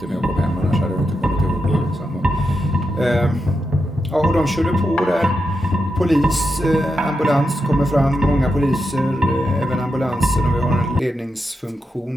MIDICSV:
0, 0, Header, 1, 3, 480
1, 0, Start_track
1, 0, Tempo, 499168
1, 225, Time_signature, 4, 2, 24, 8
1, 10570, End_track
2, 0, Start_track
2, 0, Title_t, "Taiko and cinematic ensemble drums"
2, 127, Note_on_c, 9, 48, 45
2, 222, Note_off_c, 9, 48, 0
2, 222, Note_on_c, 9, 48, 57
2, 223, Note_on_c, 9, 41, 79
2, 318, Note_off_c, 9, 48, 0
2, 320, Note_off_c, 9, 41, 0
2, 362, Note_on_c, 9, 45, 88
2, 369, Note_on_c, 9, 47, 92
2, 458, Note_off_c, 9, 45, 0
2, 465, Note_off_c, 9, 47, 0
2, 470, Note_on_c, 9, 48, 45
2, 566, Note_off_c, 9, 48, 0
2, 608, Note_on_c, 9, 47, 94
2, 610, Note_on_c, 9, 45, 88
2, 614, Note_on_c, 9, 48, 51
2, 702, Note_off_c, 9, 48, 0
2, 702, Note_on_c, 9, 48, 62
2, 704, Note_off_c, 9, 47, 0
2, 706, Note_off_c, 9, 45, 0
2, 706, Note_on_c, 9, 47, 86
2, 709, Note_on_c, 9, 45, 92
2, 798, Note_off_c, 9, 48, 0
2, 802, Note_off_c, 9, 47, 0
2, 805, Note_off_c, 9, 45, 0
2, 946, Note_on_c, 9, 45, 90
2, 947, Note_on_c, 9, 47, 86
2, 948, Note_on_c, 9, 48, 47
2, 1042, Note_off_c, 9, 45, 0
2, 1043, Note_off_c, 9, 47, 0
2, 1044, Note_off_c, 9, 48, 0
2, 1094, Note_on_c, 9, 48, 50
2, 1191, Note_off_c, 9, 48, 0
2, 1195, Note_on_c, 9, 48, 61
2, 1198, Note_on_c, 9, 41, 86
2, 1291, Note_off_c, 9, 48, 0
2, 1294, Note_off_c, 9, 41, 0
2, 1330, Note_on_c, 9, 47, 85
2, 1338, Note_on_c, 9, 45, 83
2, 1426, Note_off_c, 9, 47, 0
2, 1434, Note_off_c, 9, 45, 0
2, 1435, Note_on_c, 9, 48, 42
2, 1531, Note_off_c, 9, 48, 0
2, 1579, Note_on_c, 9, 47, 92
2, 1580, Note_on_c, 9, 48, 47
2, 1583, Note_on_c, 9, 45, 86
2, 1672, Note_off_c, 9, 47, 0
2, 1672, Note_on_c, 9, 47, 86
2, 1675, Note_off_c, 9, 48, 0
2, 1675, Note_on_c, 9, 48, 58
2, 1678, Note_off_c, 9, 45, 0
2, 1678, Note_on_c, 9, 45, 87
2, 1768, Note_off_c, 9, 47, 0
2, 1771, Note_off_c, 9, 48, 0
2, 1774, Note_off_c, 9, 45, 0
2, 2068, Note_on_c, 9, 48, 45
2, 2150, Note_on_c, 9, 47, 64
2, 2157, Note_on_c, 9, 41, 76
2, 2159, Note_on_c, 9, 45, 64
2, 2160, Note_off_c, 9, 48, 0
2, 2160, Note_on_c, 9, 48, 60
2, 2246, Note_off_c, 9, 47, 0
2, 2253, Note_off_c, 9, 41, 0
2, 2255, Note_off_c, 9, 45, 0
2, 2256, Note_off_c, 9, 48, 0
2, 2291, Note_on_c, 9, 47, 64
2, 2293, Note_on_c, 9, 45, 59
2, 2382, Note_off_c, 9, 47, 0
2, 2382, Note_on_c, 9, 47, 64
2, 2389, Note_off_c, 9, 45, 0
2, 2398, Note_on_c, 9, 45, 58
2, 2404, Note_on_c, 9, 48, 45
2, 2478, Note_off_c, 9, 47, 0
2, 2494, Note_off_c, 9, 45, 0
2, 2500, Note_off_c, 9, 48, 0
2, 2529, Note_on_c, 9, 47, 64
2, 2541, Note_on_c, 9, 45, 61
2, 2555, Note_on_c, 9, 48, 47
2, 2625, Note_off_c, 9, 47, 0
2, 2626, Note_on_c, 9, 47, 62
2, 2633, Note_off_c, 9, 45, 0
2, 2633, Note_on_c, 9, 45, 67
2, 2645, Note_off_c, 9, 48, 0
2, 2645, Note_on_c, 9, 48, 55
2, 2722, Note_off_c, 9, 47, 0
2, 2729, Note_off_c, 9, 45, 0
2, 2741, Note_off_c, 9, 48, 0
2, 2775, Note_on_c, 9, 45, 60
2, 2776, Note_on_c, 9, 47, 58
2, 2872, Note_off_c, 9, 45, 0
2, 2872, Note_off_c, 9, 47, 0
2, 2884, Note_on_c, 9, 48, 48
2, 2980, Note_off_c, 9, 48, 0
2, 3005, Note_on_c, 9, 47, 66
2, 3013, Note_on_c, 9, 45, 64
2, 3034, Note_on_c, 9, 48, 49
2, 3101, Note_off_c, 9, 45, 0
2, 3101, Note_off_c, 9, 47, 0
2, 3101, Note_on_c, 9, 45, 83
2, 3103, Note_on_c, 9, 47, 82
2, 3130, Note_off_c, 9, 48, 0
2, 3197, Note_off_c, 9, 45, 0
2, 3199, Note_off_c, 9, 47, 0
2, 3343, Note_on_c, 9, 47, 77
2, 3344, Note_on_c, 9, 45, 86
2, 3439, Note_off_c, 9, 47, 0
2, 3440, Note_off_c, 9, 45, 0
2, 3580, Note_on_c, 9, 47, 91
2, 3589, Note_on_c, 9, 45, 86
2, 3676, Note_off_c, 9, 47, 0
2, 3685, Note_off_c, 9, 45, 0
2, 3820, Note_on_c, 9, 47, 56
2, 3825, Note_on_c, 9, 45, 64
2, 3916, Note_off_c, 9, 47, 0
2, 3921, Note_off_c, 9, 45, 0
2, 4069, Note_on_c, 9, 45, 103
2, 4081, Note_on_c, 9, 41, 81
2, 4084, Note_on_c, 9, 48, 68
2, 4165, Note_off_c, 9, 45, 0
2, 4177, Note_off_c, 9, 41, 0
2, 4180, Note_off_c, 9, 48, 0
2, 4218, Note_on_c, 9, 48, 21
2, 4314, Note_off_c, 9, 48, 0
2, 4318, Note_on_c, 9, 48, 53
2, 4415, Note_off_c, 9, 48, 0
2, 4451, Note_on_c, 9, 45, 66
2, 4463, Note_on_c, 9, 48, 23
2, 4547, Note_off_c, 9, 45, 0
2, 4548, Note_off_c, 9, 48, 0
2, 4548, Note_on_c, 9, 45, 101
2, 4548, Note_on_c, 9, 48, 67
2, 4644, Note_off_c, 9, 45, 0
2, 4645, Note_off_c, 9, 48, 0
2, 4707, Note_on_c, 9, 48, 22
2, 4787, Note_on_c, 9, 37, 76
2, 4803, Note_off_c, 9, 48, 0
2, 4803, Note_on_c, 9, 48, 55
2, 4883, Note_off_c, 9, 37, 0
2, 4899, Note_off_c, 9, 48, 0
2, 4942, Note_on_c, 9, 48, 23
2, 5020, Note_on_c, 9, 45, 67
2, 5030, Note_off_c, 9, 48, 0
2, 5030, Note_on_c, 9, 48, 70
2, 5116, Note_off_c, 9, 45, 0
2, 5126, Note_off_c, 9, 48, 0
2, 5167, Note_on_c, 9, 45, 70
2, 5171, Note_on_c, 9, 48, 22
2, 5263, Note_off_c, 9, 45, 0
2, 5265, Note_on_c, 9, 45, 69
2, 5267, Note_off_c, 9, 48, 0
2, 5361, Note_off_c, 9, 45, 0
2, 5412, Note_on_c, 9, 45, 71
2, 5416, Note_on_c, 9, 48, 52
2, 5500, Note_off_c, 9, 45, 0
2, 5500, Note_on_c, 9, 45, 95
2, 5511, Note_off_c, 9, 48, 0
2, 5511, Note_on_c, 9, 48, 72
2, 5597, Note_off_c, 9, 45, 0
2, 5607, Note_off_c, 9, 48, 0
2, 5666, Note_on_c, 9, 48, 21
2, 5740, Note_on_c, 9, 45, 95
2, 5762, Note_off_c, 9, 48, 0
2, 5837, Note_off_c, 9, 45, 0
2, 5909, Note_on_c, 9, 48, 21
2, 5995, Note_on_c, 9, 47, 96
2, 5999, Note_on_c, 9, 41, 93
2, 6000, Note_off_c, 9, 48, 0
2, 6000, Note_on_c, 9, 48, 65
2, 6091, Note_off_c, 9, 47, 0
2, 6095, Note_off_c, 9, 41, 0
2, 6096, Note_off_c, 9, 48, 0
2, 6148, Note_on_c, 9, 48, 21
2, 6244, Note_off_c, 9, 48, 0
2, 6376, Note_on_c, 9, 47, 71
2, 6379, Note_on_c, 9, 48, 21
2, 6471, Note_off_c, 9, 48, 0
2, 6471, Note_on_c, 9, 48, 68
2, 6472, Note_off_c, 9, 47, 0
2, 6476, Note_on_c, 9, 47, 89
2, 6567, Note_off_c, 9, 48, 0
2, 6572, Note_off_c, 9, 47, 0
2, 6612, Note_on_c, 9, 48, 22
2, 6708, Note_off_c, 9, 48, 0
2, 6714, Note_on_c, 9, 37, 68
2, 6715, Note_on_c, 9, 48, 51
2, 6810, Note_off_c, 9, 37, 0
2, 6811, Note_off_c, 9, 48, 0
2, 6955, Note_on_c, 9, 48, 66
2, 6958, Note_on_c, 9, 47, 72
2, 7051, Note_off_c, 9, 48, 0
2, 7054, Note_off_c, 9, 47, 0
2, 7095, Note_on_c, 9, 47, 67
2, 7101, Note_on_c, 9, 48, 21
2, 7183, Note_off_c, 9, 47, 0
2, 7183, Note_on_c, 9, 47, 64
2, 7197, Note_off_c, 9, 48, 0
2, 7198, Note_on_c, 9, 48, 50
2, 7279, Note_off_c, 9, 47, 0
2, 7294, Note_off_c, 9, 48, 0
2, 7325, Note_on_c, 9, 47, 76
2, 7341, Note_on_c, 9, 48, 48
2, 7414, Note_off_c, 9, 47, 0
2, 7414, Note_on_c, 9, 47, 106
2, 7431, Note_on_c, 9, 41, 69
2, 7434, Note_off_c, 9, 48, 0
2, 7434, Note_on_c, 9, 48, 65
2, 7511, Note_off_c, 9, 47, 0
2, 7527, Note_off_c, 9, 41, 0
2, 7530, Note_off_c, 9, 48, 0
2, 7578, Note_on_c, 9, 48, 20
2, 7655, Note_on_c, 9, 47, 82
2, 7669, Note_off_c, 9, 48, 0
2, 7669, Note_on_c, 9, 48, 52
2, 7679, Note_on_c, 9, 41, 70
2, 7751, Note_off_c, 9, 47, 0
2, 7765, Note_off_c, 9, 48, 0
2, 7775, Note_off_c, 9, 41, 0
2, 7817, Note_on_c, 9, 48, 21
2, 7903, Note_off_c, 9, 48, 0
2, 7903, Note_on_c, 9, 48, 66
2, 7908, Note_on_c, 9, 45, 66
2, 7912, Note_on_c, 9, 41, 90
2, 7999, Note_off_c, 9, 48, 0
2, 8004, Note_off_c, 9, 45, 0
2, 8008, Note_off_c, 9, 41, 0
2, 8047, Note_on_c, 9, 45, 67
2, 8053, Note_on_c, 9, 48, 20
2, 8143, Note_off_c, 9, 45, 0
2, 8144, Note_on_c, 9, 45, 99
2, 8148, Note_off_c, 9, 48, 0
2, 8148, Note_on_c, 9, 48, 52
2, 8241, Note_off_c, 9, 45, 0
2, 8244, Note_off_c, 9, 48, 0
2, 8294, Note_on_c, 9, 48, 22
2, 8389, Note_off_c, 9, 48, 0
2, 8389, Note_on_c, 9, 48, 68
2, 8485, Note_off_c, 9, 48, 0
2, 8549, Note_on_c, 9, 48, 22
2, 8645, Note_off_c, 9, 48, 0
2, 8647, Note_on_c, 9, 48, 50
2, 8743, Note_off_c, 9, 48, 0
2, 8793, Note_on_c, 9, 48, 21
2, 8867, Note_on_c, 9, 45, 98
2, 8879, Note_off_c, 9, 48, 0
2, 8879, Note_on_c, 9, 48, 61
2, 8964, Note_off_c, 9, 45, 0
2, 8975, Note_off_c, 9, 48, 0
2, 9022, Note_on_c, 9, 48, 20
2, 9107, Note_on_c, 9, 45, 96
2, 9118, Note_off_c, 9, 48, 0
2, 9123, Note_on_c, 9, 48, 44
2, 9203, Note_off_c, 9, 45, 0
2, 9220, Note_off_c, 9, 48, 0
2, 9271, Note_on_c, 9, 48, 46
2, 9365, Note_off_c, 9, 48, 0
2, 9365, Note_on_c, 9, 48, 61
2, 9461, Note_off_c, 9, 48, 0
2, 9512, Note_on_c, 9, 48, 21
2, 9598, Note_off_c, 9, 48, 0
2, 9598, Note_on_c, 9, 48, 52
2, 9694, Note_off_c, 9, 48, 0
2, 9741, Note_on_c, 9, 48, 18
2, 9811, Note_on_c, 9, 47, 67
2, 9825, Note_on_c, 9, 45, 69
2, 9827, Note_on_c, 9, 41, 79
2, 9832, Note_off_c, 9, 48, 0
2, 9832, Note_on_c, 9, 48, 63
2, 9907, Note_off_c, 9, 47, 0
2, 9921, Note_off_c, 9, 45, 0
2, 9923, Note_off_c, 9, 41, 0
2, 9928, Note_off_c, 9, 48, 0
2, 9959, Note_on_c, 9, 45, 70
2, 9965, Note_on_c, 9, 47, 66
2, 9983, Note_on_c, 9, 48, 19
2, 10047, Note_off_c, 9, 45, 0
2, 10047, Note_on_c, 9, 45, 65
2, 10061, Note_off_c, 9, 47, 0
2, 10066, Note_on_c, 9, 47, 74
2, 10079, Note_off_c, 9, 48, 0
2, 10079, Note_on_c, 9, 48, 48
2, 10143, Note_off_c, 9, 45, 0
2, 10162, Note_off_c, 9, 47, 0
2, 10175, Note_off_c, 9, 48, 0
2, 10197, Note_on_c, 9, 45, 68
2, 10217, Note_on_c, 9, 47, 76
2, 10217, Note_on_c, 9, 48, 21
2, 10289, Note_off_c, 9, 45, 0
2, 10289, Note_on_c, 9, 45, 104
2, 10303, Note_off_c, 9, 47, 0
2, 10303, Note_on_c, 9, 47, 89
2, 10314, Note_off_c, 9, 48, 0
2, 10318, Note_on_c, 9, 48, 65
2, 10386, Note_off_c, 9, 45, 0
2, 10399, Note_off_c, 9, 47, 0
2, 10415, Note_off_c, 9, 48, 0
2, 10463, Note_on_c, 9, 48, 23
2, 10534, Note_on_c, 9, 45, 103
2, 10559, Note_off_c, 9, 48, 0
2, 10570, Note_off_c, 9, 45, 0
2, 10570, End_track
3, 0, Start_track
3, 0, Title_t, "Drums"
3, 225, Note_on_c, 9, 76, 47
3, 322, Note_off_c, 9, 76, 0
3, 704, Note_on_c, 9, 76, 40
3, 800, Note_off_c, 9, 76, 0
3, 1189, Note_on_c, 9, 76, 48
3, 1285, Note_off_c, 9, 76, 0
3, 1436, Note_on_c, 9, 76, 38
3, 1533, Note_off_c, 9, 76, 0
3, 1679, Note_on_c, 9, 76, 36
3, 1775, Note_off_c, 9, 76, 0
3, 2160, Note_on_c, 9, 76, 57
3, 2256, Note_off_c, 9, 76, 0
3, 2639, Note_on_c, 9, 76, 42
3, 2735, Note_off_c, 9, 76, 0
3, 4075, Note_on_c, 9, 76, 52
3, 4171, Note_off_c, 9, 76, 0
3, 4465, Note_on_c, 9, 76, 39
3, 4561, Note_off_c, 9, 76, 0
3, 4561, Note_on_c, 9, 76, 46
3, 4657, Note_off_c, 9, 76, 0
3, 4795, Note_on_c, 9, 76, 44
3, 4891, Note_off_c, 9, 76, 0
3, 5038, Note_on_c, 9, 76, 58
3, 5134, Note_off_c, 9, 76, 0
3, 5427, Note_on_c, 9, 76, 43
3, 5521, Note_off_c, 9, 76, 0
3, 5521, Note_on_c, 9, 76, 44
3, 5617, Note_off_c, 9, 76, 0
3, 5913, Note_on_c, 9, 76, 46
3, 6001, Note_off_c, 9, 76, 0
3, 6001, Note_on_c, 9, 76, 59
3, 6097, Note_off_c, 9, 76, 0
3, 6386, Note_on_c, 9, 76, 39
3, 6482, Note_off_c, 9, 76, 0
3, 6485, Note_on_c, 9, 76, 46
3, 6581, Note_off_c, 9, 76, 0
3, 6732, Note_on_c, 9, 76, 42
3, 6828, Note_off_c, 9, 76, 0
3, 6969, Note_on_c, 9, 76, 54
3, 7066, Note_off_c, 9, 76, 0
3, 7351, Note_on_c, 9, 76, 42
3, 7434, Note_off_c, 9, 76, 0
3, 7434, Note_on_c, 9, 76, 40
3, 7530, Note_off_c, 9, 76, 0
3, 7818, Note_on_c, 9, 76, 40
3, 7904, Note_off_c, 9, 76, 0
3, 7904, Note_on_c, 9, 76, 48
3, 8000, Note_off_c, 9, 76, 0
3, 8296, Note_on_c, 9, 76, 40
3, 8392, Note_off_c, 9, 76, 0
3, 8398, Note_on_c, 9, 76, 43
3, 8494, Note_off_c, 9, 76, 0
3, 8630, Note_on_c, 9, 76, 43
3, 8727, Note_off_c, 9, 76, 0
3, 8866, Note_on_c, 9, 76, 54
3, 8962, Note_off_c, 9, 76, 0
3, 9251, Note_on_c, 9, 76, 45
3, 9347, Note_off_c, 9, 76, 0
3, 9350, Note_on_c, 9, 76, 38
3, 9446, Note_off_c, 9, 76, 0
3, 9736, Note_on_c, 9, 76, 43
3, 9833, Note_off_c, 9, 76, 0
3, 9837, Note_on_c, 9, 76, 61
3, 9933, Note_off_c, 9, 76, 0
3, 10217, Note_on_c, 9, 76, 44
3, 10311, Note_off_c, 9, 76, 0
3, 10311, Note_on_c, 9, 76, 48
3, 10407, Note_off_c, 9, 76, 0
3, 10570, End_track
0, 0, End_of_file